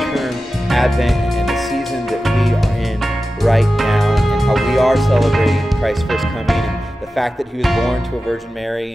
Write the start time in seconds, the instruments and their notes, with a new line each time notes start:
Already playing: clean electric guitar D#4 G#4 C5, tenor saxophone D#4
0.15 snare
0.32 tenor saxophone F4, crash
0.53 fingered electric bass A#1, closed hi-hat
0.70 fingered electric bass C#2, clean electric guitar C#4 F4 A#4 C#5, closed hi-hat
0.92 closed hi-hat
1.09 fingered electric bass A#1, kick, cross-stick, closed hi-hat
1.31 closed hi-hat
1.48 clean electric guitar C#4 F4 A#4 C#5, closed hi-hat
1.70 closed hi-hat
1.86 closed hi-hat
2.08 muted clean electric guitar stroke, closed hi-hat
2.25 fingered electric bass G#1, clean electric guitar C#4 F4 A#4 C#5, closed hi-hat
2.46 closed hi-hat
2.63 fingered electric bass A#1, kick, cross-stick, closed hi-hat
2.85 closed hi-hat
3.01 clean electric guitar C#4 F4 A#4 C#5, closed hi-hat
3.23 closed hi-hat
3.40 fingered electric bass G#1, tenor saxophone G#4, closed hi-hat
3.62 closed hi-hat
3.79 fingered electric bass G#1, clean electric guitar C4 D#4 G#4 C5, closed hi-hat
4.01 closed hi-hat
4.17 fingered electric bass A#1, kick, cross-stick, closed hi-hat
4.39 fingered electric bass C2, closed hi-hat
4.56 fingered electric bass A#1, clean electric guitar C4 D#4 G#4 C5, open hi-hat
4.78 closed hi-hat
4.95 fingered electric bass G#1, snare
5.16 muted clean electric guitar stroke
5.21 snare
5.33 fingered electric bass F#1, clean electric guitar C4 D#4 G#4 C5
5.46 snare
5.72 kick
5.97 floor tom
6.10 clean electric guitar C4 D#4 G#4 C5
6.23 floor tom
6.48 fingered electric bass A#1, clean electric guitar C#4 F4 A#4 C#5, tenor saxophone F4, kick, snare
7.64 fingered electric bass A#1, clean electric guitar C#4 F4 A#4 C#5, tenor saxophone F4, kick, crash